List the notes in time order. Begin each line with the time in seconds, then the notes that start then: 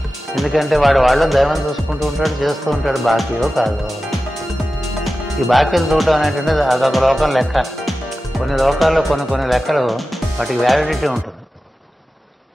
Already playing: F4 A#4 D5 G5 F6
0.04 G1, cross-stick, closed hi-hat
0.14 closed hi-hat, open hi-hat, shaker
0.28 F4 G4 A#4 G5, closed hi-hat, shaker
0.38 kick, snare, closed hi-hat, shaker
0.51 F4 G4 A#4 D5, closed hi-hat
0.61 D#4, closed hi-hat, open hi-hat, shaker
0.75 D#1, cross-stick, closed hi-hat, shaker
0.85 D#4 G4 A#4 D5, kick, closed hi-hat, shaker
0.98 D#1, closed hi-hat
1.08 closed hi-hat, open hi-hat, shaker
1.22 D#4 G4 A#4 D5, cross-stick, closed hi-hat, shaker
1.31 D#4 G4 A#4 F5, kick, snare, closed hi-hat, shaker
1.45 D#4 G4 A#4 D5, closed hi-hat
1.55 A#1, snare, closed hi-hat, open hi-hat, shaker
1.68 closed hi-hat, shaker
1.78 A#1, kick, closed hi-hat, shaker
1.92 cross-stick, closed hi-hat
2.02 A#1, closed hi-hat, open hi-hat, shaker
2.15 A#1, closed hi-hat, shaker
2.25 D#4 G4 A#4 C5, kick, snare, closed hi-hat, shaker
2.39 closed hi-hat
2.48 snare, closed hi-hat, open hi-hat, shaker
2.62 cross-stick, closed hi-hat, shaker
2.72 F1 F4 G4 G#4 D#5 F6, kick, closed hi-hat, shaker
2.85 G#3, snare, closed hi-hat
2.96 closed hi-hat, open hi-hat, shaker
3.09 F4 G4 G#4 D#5, cross-stick, snare, closed hi-hat, shaker
3.19 F4 G4 G#4 G5, kick, snare, closed hi-hat, shaker
3.32 F4 G4 G#4 D#5, closed hi-hat
3.42 C2, closed hi-hat, open hi-hat, shaker
3.51 D#5
3.56 closed hi-hat, shaker
3.66 kick, closed hi-hat, shaker
3.79 F1, cross-stick, closed hi-hat
3.89 closed hi-hat, open hi-hat, shaker
4.03 F4 G4 G#4 G5, closed hi-hat, shaker
4.13 kick, snare, closed hi-hat, shaker
4.26 F4 G4 G#4 D#5, closed hi-hat
4.36 closed hi-hat, open hi-hat, shaker
4.50 C2, cross-stick, closed hi-hat, shaker
4.60 F4 G4 G#4 D#5, kick, closed hi-hat, shaker
4.73 F1, closed hi-hat
4.83 closed hi-hat, open hi-hat, shaker
4.97 F4 G4 G#4 D#5, cross-stick, closed hi-hat, shaker
5.06 F4 G4 G#4 G5, kick, snare, closed hi-hat, shaker
5.20 F4 G4 G#4 D#5, closed hi-hat
5.29 C2, snare, closed hi-hat, open hi-hat, shaker
5.43 closed hi-hat, shaker
5.53 kick, closed hi-hat, shaker
5.67 cross-stick, closed hi-hat
5.77 F2, closed hi-hat, open hi-hat, shaker
5.90 F1 F4 G4 G#4 G5, closed hi-hat, shaker
6.00 kick, snare, closed hi-hat, shaker
6.13 F4 G4 G#4 D#5, closed hi-hat
6.24 G2, snare, closed hi-hat, open hi-hat, shaker
6.37 cross-stick, closed hi-hat, shaker
6.47 G1 F4 G4 A#4 D5, kick, closed hi-hat, shaker
6.58 A#4, snare, closed hi-hat
6.65 G5
6.70 closed hi-hat, open hi-hat, shaker
6.84 F4 G4 A#4 D5, cross-stick, snare, closed hi-hat, shaker
6.94 F4 G4 A#4 G5, kick, snare, closed hi-hat, shaker
7.07 F4 G4 A#4 D5, closed hi-hat
7.18 D1, closed hi-hat, open hi-hat, shaker
7.31 closed hi-hat, shaker
7.41 kick, closed hi-hat, shaker
7.54 G1, cross-stick, closed hi-hat
7.64 closed hi-hat, open hi-hat, shaker
7.78 F4 G4 A#4 G5, closed hi-hat, shaker
7.88 kick, snare, closed hi-hat, shaker
8.01 F4 G4 A#4 D5, closed hi-hat
8.11 D#4, closed hi-hat, open hi-hat, shaker
8.25 D#1, cross-stick, closed hi-hat, shaker
8.35 D#4 G4 A#4 D5, kick, closed hi-hat, shaker
8.48 D#1, closed hi-hat
8.57 closed hi-hat, open hi-hat, shaker
8.72 D#4 G4 A#4 D5, cross-stick, closed hi-hat, shaker
8.81 D#4 G4 A#4 F5, kick, snare, closed hi-hat, shaker
8.95 D#4 G4 A#4 D5, closed hi-hat
9.05 A#1, snare, closed hi-hat, open hi-hat, shaker
9.18 closed hi-hat, shaker
9.29 kick, closed hi-hat, shaker
9.42 cross-stick, closed hi-hat
9.52 A#1, closed hi-hat, open hi-hat, shaker
9.65 D#4 G4 A#4 F5, closed hi-hat, shaker
9.89 snare
9.99 snare
10.12 snare
10.22 F1 F4 G4 G#4 D#5 C6, kick, closed hi-hat, crash, downlifter, shaker
10.36 snare, closed hi-hat, shaker
10.46 closed hi-hat, open hi-hat, shaker
10.59 F4 G4 G#4 D#5, cross-stick, snare, closed hi-hat, shaker
10.69 F4 G4 G#4 G5, kick, snare, closed hi-hat, shaker
10.83 F4 G4 G#4 D#5, closed hi-hat, shaker
10.92 C2, closed hi-hat, open hi-hat, shaker
11.06 closed hi-hat, shaker
11.15 kick, closed hi-hat, shaker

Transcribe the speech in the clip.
ఎందుకంటే వాడు వాళ్ళు దైవం చూసుకుంటూ ఉంటాడు చేస్తూ ఉంటాడు బాకీయో కాదో. ఈ బాకీలు చూడటం అనేటువంటిది అదొక లోకం లెక్క. కొన్ని లోకాల్లో కొన్ని కొన్ని లెక్కలు వాటికి వ్యాలిడిటీ ఉంటుంది.